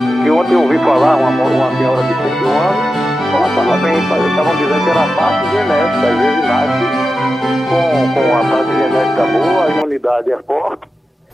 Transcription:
Already playing: B2 B3 D4 G4 G5
0.06 A4
0.18 B1 B2 D4 G4 G5
0.43 B1 B2 B3 D4 F#4 G4 G5
0.68 C2 C3 E4 E5 A5
0.93 C2 C3 A3 E4 F#4 E5 A5
1.18 C2 C3 E4 G4 E5 A5
1.43 C2 C3 A3 E4 F#4 E5 A5
1.68 C2 C3 E4 E5 A5
1.93 C2 C3 A3 E4 E5 A5
2.07 B4
2.18 D2 D3 D4 A4 F#5 A5
2.32 B4
2.43 D2 D3 A3 D4 F#4 C5 F#5 A5
2.68 D2 D3 D4 B4 F#5 A5
2.93 D2 D3 A3 D4 F#4 A4 F#5 A5
3.18 G1 G2 D4 G4 G5 B5
3.32 B4
3.42 G1 G2 B3 D4 G4 A4 G5 B5
3.57 G4
3.67 F#1 F#2 D4 A4 A5 D6
3.93 F#1 F#2 A3 D4 G4 A4 A5 D6
4.05 F#4
4.18 F#1 F#2 D4 A5 D6
4.43 F#1 F#2 A3 D4 A4 A5 D6
4.67 F#1 F#2 D4 A4 A5 D6
4.80 B4
4.92 F#1 F#2 A3 D4 A4 A5 D6
5.06 C5
5.17 G1 G2 D4 D5 G5 B5
5.30 E5
5.41 G1 G2 B3 D4 G4 G5 B5
5.56 F#5
5.66 G1 G2 D4 D5 G5 B5
5.79 E5
5.91 G1 G2 B3 D4 G4 G5 B5
6.05 F#5
6.16 G1 G2 D4 G5 B5
6.41 G1 G2 B3 D4 G4 F#5 G5 B5
6.66 C2 C3 C4 E5 G5 C6
6.79 D5
6.91 C2 C3 C4 G4 G5 C6
7.05 C5
7.16 C2 C3 C4 B4 G5 C6
7.41 C2 C3 C4 G4 A4 G5 C6
7.66 C2 C3 C4 G5 C6
7.91 C2 C3 C4 G4 G5 C6
8.15 C#2 C#3 E4 A#4 G5
8.40 C#2 C#3 E4 G4 G5
8.65 C#2 C#3 E4 A4 G5
8.91 C#2 C#3 E4 G4 G5
9.14 C#2 C#3 E4 F#4 G5
9.40 C#2 C#3 E4 G4 G5
9.66 D2 D3 D4 G5 B5

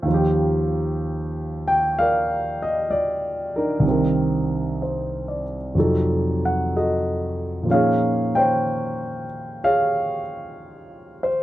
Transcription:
0.02 D#2 D#3
0.08 F3 F4
0.14 G4
1.68 G5
1.99 A#4 D5 F5
2.62 D#5
2.91 D5
3.56 D4 D#4 A#4
3.79 C2 C3
3.85 D#3 C4
3.91 A#4
4.82 C5
5.28 D5
5.75 F2 C3 F#3 D#4
5.79 A4
6.45 F#5
6.77 F#4 A4 D#5
7.63 A#2 F3
7.68 A#3 C#4 F5
7.73 D#4 G#4 C#5
8.35 C5 C#5 G5
9.64 G#4 C#5 F5
11.23 C5

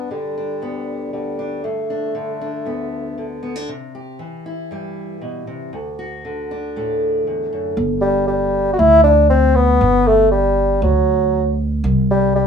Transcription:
Already playing: G2 D4
0.11 D3 G3
0.38 D4
0.62 D2 B3
1.13 D3 G3
1.39 D4
1.64 G2 A3
1.90 D4
2.15 D3
2.41 D4
2.65 D2 B3
3.18 D3
3.43 B3
3.56 D4
3.69 C3
3.95 G4
4.19 E3
4.46 E4
4.71 G2 G3
5.21 B2
5.47 C3
5.73 D2
5.99 F#4
6.25 D3
6.51 D4
6.76 A2 A3
7.27 E2
7.53 F#2
7.77 G1
8.01 G3
8.28 G3
8.74 F#4
8.79 D2 E4
9.04 D4
9.30 C4
9.55 B3
9.81 G1
10.07 A3
10.31 G3
10.82 D2 F#3
11.84 C2
12.11 G3
12.36 G3

